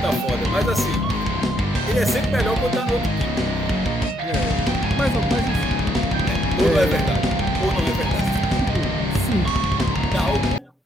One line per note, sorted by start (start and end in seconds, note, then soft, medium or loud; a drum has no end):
0.00 0.11 F1 medium
0.00 0.12 F2 medium
0.00 0.12 C3 loud
0.00 0.12 F3 loud
0.00 0.26 G5 loud
0.11 muted distorted electric guitar stroke medium
0.11 muted picked electric bass stroke soft
0.11 snare loud
0.11 china medium
0.28 0.44 C1 loud
0.28 0.44 C2 loud
0.28 0.44 G2 loud
0.28 0.45 C3 loud
0.28 kick loud
0.44 0.60 D#1 loud
0.44 0.60 D#2 loud
0.44 0.60 A#2 loud
0.44 0.61 D#3 loud
0.44 0.61 C6 loud
0.44 kick loud
0.44 china medium
0.61 0.76 C1 medium
0.61 0.74 C2 medium
0.61 0.74 G2 medium
0.61 1.00 C6 loud
0.61 kick medium
0.77 0.92 G1 medium
0.77 0.92 G2 medium
0.77 0.93 D3 loud
0.77 0.94 G3 loud
0.77 snare loud
0.77 china medium
0.93 1.09 C1 medium
0.93 1.06 C2 medium
0.93 1.07 G2 medium
0.93 kick loud
1.03 1.11 C#6 medium
1.09 1.25 G#1 medium
1.09 1.25 G#2 loud
1.09 1.25 D#3 loud
1.09 1.26 G#3 loud
1.09 1.56 C6 loud
1.09 kick loud
1.09 china medium
1.25 1.41 C1 loud
1.25 1.40 C2 loud
1.25 1.41 G2 loud
1.25 1.42 C3 loud
1.25 kick loud
1.42 1.57 C1 medium
1.42 1.55 C2 medium
1.42 1.55 G2 medium
1.42 snare loud
1.42 china medium
1.57 1.74 G1 loud
1.57 1.74 G2 loud
1.57 1.74 D3 loud
1.57 1.74 G3 loud
1.57 kick loud
1.74 1.90 C1 loud
1.74 1.90 C2 loud
1.74 1.91 G2 loud
1.74 1.91 C3 loud
1.74 1.93 C5 loud
1.74 kick loud
1.74 china medium
1.74 crash loud
1.91 2.06 C1 medium
1.91 2.05 C2 medium
1.91 2.05 G2 medium
1.91 2.43 D#5 loud
1.91 kick medium
2.07 2.22 C#1 loud
2.07 2.23 C#2 loud
2.07 2.23 G#2 loud
2.07 2.24 C#3 loud
2.07 snare loud
2.07 china medium
2.23 2.39 C1 medium
2.23 2.36 C2 medium
2.23 2.37 G2 medium
2.23 kick loud
2.38 2.55 D#1 loud
2.38 2.54 D#2 loud
2.38 2.54 A#2 loud
2.38 2.55 D#3 loud
2.38 kick loud
2.38 china medium
2.42 2.57 G5 medium
2.54 2.71 F1 medium
2.54 2.71 F2 medium
2.54 2.71 C3 loud
2.54 2.71 F3 loud
2.54 2.72 F5 medium
2.54 kick medium
2.71 2.91 G5 medium
2.71 muted picked electric bass stroke soft
2.71 muted distorted electric guitar stroke medium
2.71 snare loud
2.71 china medium
2.86 3.04 C1 medium
2.86 3.02 C2 medium
2.86 3.02 G2 loud
2.86 3.03 C3 loud
2.86 kick loud
2.91 3.06 F5 medium
3.02 3.20 G#1 medium
3.02 3.19 G#2 loud
3.02 3.19 D#3 loud
3.02 3.20 G#3 loud
3.02 kick loud
3.02 china medium
3.07 4.02 D#5 loud
3.19 3.36 C#1 loud
3.19 3.36 C#2 medium
3.19 3.36 G#2 loud
3.19 3.36 C#3 loud
3.19 kick loud
3.36 3.67 C1 medium
3.36 3.69 C2 medium
3.36 3.69 G2 medium
3.36 3.69 C3 loud
3.36 snare loud
3.36 china medium
3.69 3.85 F#1 loud
3.69 3.85 F#2 loud
3.69 3.85 C#3 loud
3.69 3.86 F#3 loud
3.69 kick loud
3.69 china medium
3.85 4.01 A#1 medium
3.85 4.01 A#2 medium
3.85 4.01 F3 loud
3.85 4.02 A#3 loud
3.85 kick medium
4.02 4.18 D#5 medium
4.02 kick loud
4.02 crash loud
4.19 4.51 F5 medium
4.34 4.46 C#1 loud
4.34 4.51 C#2 medium
4.34 4.50 G#2 loud
4.34 4.50 C#3 loud
4.34 kick medium
4.34 crash loud
4.34 crash medium
4.43 kick loud
4.50 4.62 C#1 medium
4.50 4.65 C#2 medium
4.50 4.65 G#2 medium
4.50 4.67 C#3 loud
4.50 4.68 F5 loud
4.50 kick medium
4.59 kick medium
4.66 4.78 C#1 loud
4.66 4.82 C#2 loud
4.66 4.82 G#2 loud
4.66 4.81 C#3 loud
4.66 4.83 G5 loud
4.66 kick medium
4.66 snare loud
4.66 crash medium
4.75 kick medium
4.82 4.95 C#1 medium
4.82 4.97 C#2 medium
4.82 4.98 G#2 medium
4.82 4.98 C#3 loud
4.82 5.15 G#5 loud
4.82 kick medium
4.91 kick loud
4.98 5.11 C#1 loud
4.98 5.14 C#2 loud
4.98 5.14 G#2 loud
4.98 5.13 C#3 loud
4.98 kick loud
4.98 crash medium
5.07 kick loud
5.15 5.27 F1 medium
5.15 5.29 C#2 medium
5.15 5.30 G#2 loud
5.15 5.31 C#3 loud
5.15 5.32 F5 loud
5.15 kick medium
5.23 kick medium
5.30 5.43 C#1 loud
5.30 5.46 C#2 medium
5.30 5.45 G#2 medium
5.30 5.45 C#3 medium
5.30 5.49 G5 medium
5.30 kick medium
5.30 snare loud
5.30 crash medium
5.39 kick medium
5.46 5.59 C#1 loud
5.46 5.61 C#2 medium
5.46 5.62 G#2 medium
5.46 5.62 C#3 loud
5.46 5.80 G#5 loud
5.46 kick medium
5.55 kick loud
5.62 5.75 C#1 loud
5.62 5.79 C#2 loud
5.62 5.78 G#2 loud
5.62 5.77 C#3 loud
5.62 kick medium
5.62 crash medium
5.71 kick loud
5.78 5.91 C#1 medium
5.78 5.93 C#2 medium
5.78 5.94 G#2 medium
5.78 5.94 C#3 loud
5.78 kick medium
5.87 kick medium
5.94 6.07 C#1 loud
5.94 6.10 C#2 loud
5.94 6.10 G#2 loud
5.94 6.09 C#3 loud
5.94 6.13 F5 medium
5.94 kick medium
5.94 snare loud
5.94 crash medium
6.03 kick medium
6.11 6.23 C#1 loud
6.11 6.26 C#2 medium
6.11 6.26 G#2 medium
6.11 6.27 C#3 medium
6.11 6.27 G5 loud
6.11 kick medium
6.19 kick medium
6.27 6.39 C#1 loud
6.27 6.43 C#2 medium
6.27 6.42 G#2 loud
6.27 6.42 C#3 loud
6.27 6.59 G#5 loud
6.27 kick loud
6.27 crash medium
6.35 kick medium
6.43 6.55 C#1 medium
6.43 6.58 C#2 medium
6.43 6.59 G#2 loud
6.43 6.59 C#3 loud
6.43 kick medium
6.51 kick medium
6.59 6.71 C#1 loud
6.59 6.75 C#2 medium
6.59 6.75 G#2 medium
6.59 6.74 C#3 loud
6.59 kick medium
6.59 snare loud
6.59 crash medium
6.67 kick medium
6.75 6.87 C#1 loud
6.75 6.91 C#2 medium
6.75 6.91 G#2 medium
6.75 6.90 C#3 loud
6.75 kick medium
6.83 kick medium
6.91 7.03 C1 loud
6.91 7.08 C2 loud
6.91 7.06 G2 loud
6.91 7.06 C3 loud
6.91 7.08 G5 loud
6.91 kick medium
6.91 crash medium
6.99 kick loud
7.07 7.19 C1 loud
7.07 7.23 C2 loud
7.07 7.22 G2 loud
7.07 7.24 C3 loud
7.07 7.41 F5 loud
7.07 kick medium
7.15 kick medium
7.23 7.35 C1 loud
7.23 7.40 C2 loud
7.23 7.39 G2 loud
7.23 7.39 C3 loud
7.23 kick medium
7.23 snare loud
7.23 crash medium
7.31 kick medium
7.39 7.51 C1 loud
7.39 7.55 C2 medium
7.39 7.56 G2 loud
7.39 7.56 C3 loud
7.39 7.73 G5 loud
7.39 kick medium
7.47 kick medium
7.55 7.67 C1 medium
7.55 7.71 C2 medium
7.55 7.71 G2 medium
7.55 7.70 C3 loud
7.55 kick medium
7.55 crash medium
7.63 kick medium
7.71 7.83 D#1 medium
7.71 7.86 C2 loud
7.71 7.87 G2 loud
7.71 7.87 C3 loud
7.71 8.02 A#5 loud
7.71 kick medium
7.79 kick medium
7.87 7.99 C1 loud
7.87 8.04 C2 medium
7.87 8.03 G2 medium
7.87 8.03 C3 loud
7.87 kick loud
7.87 snare loud
7.87 crash medium
7.95 kick medium
8.03 8.15 C1 medium
8.03 8.18 C2 medium
8.03 8.18 G2 medium
8.03 8.19 C3 loud
8.03 8.20 G#5 medium
8.03 kick medium
8.11 kick medium
8.19 8.31 C1 loud
8.19 8.35 C2 loud
8.19 8.35 G2 loud
8.19 8.34 C3 loud
8.19 8.35 G5 loud
8.19 kick medium
8.19 crash medium
8.27 kick loud
8.35 8.47 C1 medium
8.35 8.50 C2 medium
8.35 8.50 G2 medium
8.35 8.51 C3 loud
8.35 8.69 G5 loud
8.35 kick medium
8.43 kick loud
8.51 8.63 C1 medium
8.51 8.67 C2 loud
8.51 8.66 G2 medium
8.51 8.65 C3 loud
8.51 kick medium
8.51 snare loud
8.51 crash medium
8.59 kick medium
8.67 8.79 C1 loud
8.67 8.81 C2 medium
8.67 8.82 G2 medium
8.67 8.83 C3 medium
8.67 8.98 D#5 medium
8.67 kick loud
8.75 kick loud
8.82 8.95 C1 medium
8.82 8.99 C2 medium
8.82 8.98 G2 loud
8.82 8.98 C3 loud
8.82 kick medium
8.82 high tom medium
8.98 9.10 C1 medium
8.98 9.14 C2 medium
8.98 9.14 G2 loud
8.98 9.15 C3 loud
9.15 9.27 C1 loud
9.15 9.31 C2 medium
9.15 9.31 G2 medium
9.15 9.30 C3 loud
9.15 kick loud
9.15 mid tom loud
9.31 9.43 C1 medium
9.31 9.47 C2 medium
9.31 9.47 G2 loud
9.31 9.46 C3 loud
9.31 floor tom loud
9.46 9.59 C#1 loud
9.46 9.64 C#2 loud
9.46 9.63 G#2 loud
9.46 9.63 C#3 loud
9.46 9.76 C#6 loud
9.46 kick medium
9.46 crash loud
9.56 kick loud
9.63 9.75 C#1 medium
9.63 9.78 C#2 medium
9.63 9.78 G#2 medium
9.63 9.80 C#3 loud
9.63 kick medium
9.72 kick medium
9.79 9.91 C#1 medium
9.79 9.95 C#2 loud
9.79 9.93 G#2 loud
9.79 9.94 C#3 loud
9.79 9.94 C6 loud
9.79 kick medium
9.79 snare loud
9.79 crash medium
9.88 kick loud
9.94 10.07 C#1 loud
9.94 10.09 C#2 medium
9.94 10.09 G#2 loud
9.94 10.10 C#3 loud
9.94 10.24 A#5 loud
9.94 kick medium
10.04 kick medium
10.10 10.23 C#1 loud
10.10 10.26 C#2 medium
10.10 10.26 G#2 medium
10.10 10.26 C#3 loud
10.10 kick loud
10.10 crash medium
10.20 kick medium
10.27 10.39 F1 medium
10.27 10.41 C#2 medium
10.27 10.42 G#2 loud
10.27 10.43 C#3 loud
10.27 10.58 G#5 loud
10.27 kick medium
10.35 kick medium
10.43 10.55 C#1 loud
10.43 10.58 C#2 medium
10.43 10.58 G#2 loud
10.43 10.57 C#3 loud
10.43 kick loud
10.43 snare loud
10.43 crash medium
10.51 kick medium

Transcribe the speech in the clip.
tá foda, mas assim, ele é sempre melhor quando tá no outro time, pô. É. Mas, mas enfim. Né? Ou é... não é verdade. Ou não é verdade. Sim, sim. Dalpo.